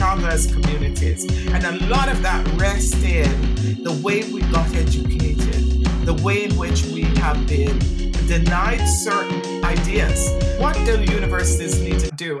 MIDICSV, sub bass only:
0, 0, Header, 1, 2, 480
1, 0, Start_track
1, 0, Tempo, 652174
1, 1908, Time_signature, 4, 2, 24, 8
1, 8903, End_track
2, 0, Start_track
2, 0, Title_t, "Sub bass"
2, 0, Program_c, 0, 38
2, 0, Note_on_c, 0, 27, 94
2, 207, Note_off_c, 0, 27, 0
2, 228, Note_on_c, 0, 32, 104
2, 471, Note_on_c, 0, 27, 87
2, 482, Note_off_c, 0, 32, 0
2, 683, Note_off_c, 0, 27, 0
2, 709, Note_on_c, 0, 39, 92
2, 824, Note_off_c, 0, 39, 0
2, 1079, Note_on_c, 0, 34, 86
2, 1175, Note_off_c, 0, 34, 0
2, 1320, Note_on_c, 0, 27, 93
2, 1888, Note_off_c, 0, 27, 0
2, 1908, Note_on_c, 0, 32, 100
2, 2122, Note_off_c, 0, 32, 0
2, 2149, Note_on_c, 0, 36, 104
2, 2387, Note_on_c, 0, 32, 93
2, 2398, Note_off_c, 0, 36, 0
2, 2601, Note_off_c, 0, 32, 0
2, 2626, Note_on_c, 0, 44, 92
2, 2742, Note_off_c, 0, 44, 0
2, 3238, Note_on_c, 0, 32, 90
2, 3447, Note_off_c, 0, 32, 0
2, 3480, Note_on_c, 0, 36, 94
2, 3688, Note_off_c, 0, 36, 0
2, 3720, Note_on_c, 0, 32, 91
2, 4047, Note_off_c, 0, 32, 0
2, 4071, Note_on_c, 0, 36, 104
2, 4314, Note_on_c, 0, 32, 91
2, 4325, Note_off_c, 0, 36, 0
2, 4525, Note_off_c, 0, 32, 0
2, 4551, Note_on_c, 0, 44, 100
2, 4665, Note_off_c, 0, 44, 0
2, 4925, Note_on_c, 0, 39, 97
2, 5018, Note_off_c, 0, 39, 0
2, 5162, Note_on_c, 0, 32, 98
2, 5399, Note_off_c, 0, 32, 0
2, 5404, Note_on_c, 0, 30, 87
2, 5497, Note_off_c, 0, 30, 0
2, 5512, Note_on_c, 0, 39, 79
2, 5625, Note_off_c, 0, 39, 0
2, 5642, Note_on_c, 0, 30, 79
2, 5736, Note_off_c, 0, 30, 0
2, 5749, Note_on_c, 0, 27, 97
2, 5962, Note_off_c, 0, 27, 0
2, 5991, Note_on_c, 0, 32, 102
2, 6231, Note_on_c, 0, 27, 90
2, 6242, Note_off_c, 0, 32, 0
2, 6443, Note_off_c, 0, 27, 0
2, 6469, Note_on_c, 0, 39, 92
2, 6584, Note_off_c, 0, 39, 0
2, 7078, Note_on_c, 0, 27, 88
2, 7287, Note_off_c, 0, 27, 0
2, 7323, Note_on_c, 0, 32, 104
2, 7529, Note_off_c, 0, 32, 0
2, 7559, Note_on_c, 0, 27, 94
2, 7887, Note_off_c, 0, 27, 0
2, 7911, Note_on_c, 0, 32, 103
2, 8153, Note_on_c, 0, 27, 97
2, 8164, Note_off_c, 0, 32, 0
2, 8364, Note_off_c, 0, 27, 0
2, 8396, Note_on_c, 0, 39, 96
2, 8508, Note_off_c, 0, 39, 0
2, 8767, Note_on_c, 0, 34, 98
2, 8858, Note_off_c, 0, 34, 0
2, 8903, End_track
0, 0, End_of_file